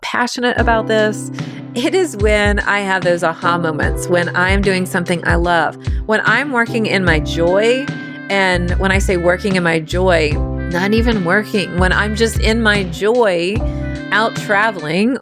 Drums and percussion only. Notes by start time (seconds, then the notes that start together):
0.58 kick, closed hi-hat
0.98 closed hi-hat
1.39 finger snap, snare, closed hi-hat
1.81 closed hi-hat
2.20 kick, closed hi-hat
2.45 kick
2.60 closed hi-hat
3.02 finger snap, snare, closed hi-hat
3.42 closed hi-hat
3.83 kick, closed hi-hat
4.23 closed hi-hat
4.49 kick
4.63 finger snap, snare, closed hi-hat
5.06 closed hi-hat
5.30 kick
5.44 closed hi-hat
5.85 kick, closed hi-hat
6.26 finger snap, snare, closed hi-hat
6.66 closed hi-hat
7.07 kick, closed hi-hat
7.47 closed hi-hat
7.88 finger snap, snare, closed hi-hat
8.30 closed hi-hat
8.68 kick, closed hi-hat
8.94 kick
9.09 closed hi-hat
9.51 finger snap, snare, closed hi-hat
9.91 closed hi-hat
10.31 kick, closed hi-hat
10.71 closed hi-hat
10.98 kick
11.12 finger snap, snare, closed hi-hat
11.55 closed hi-hat
11.78 kick
11.92 closed hi-hat
12.33 kick, closed hi-hat
12.75 finger snap, snare, closed hi-hat
13.15 closed hi-hat
13.56 kick, closed hi-hat
13.95 closed hi-hat
14.36 finger snap, snare, closed hi-hat
14.79 closed hi-hat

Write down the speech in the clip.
passionate about this. It is when I have those aha moments, when I'm doing something I love, when I'm working in my joy. And when I say working in my joy, not even working, when I'm just in my joy out traveling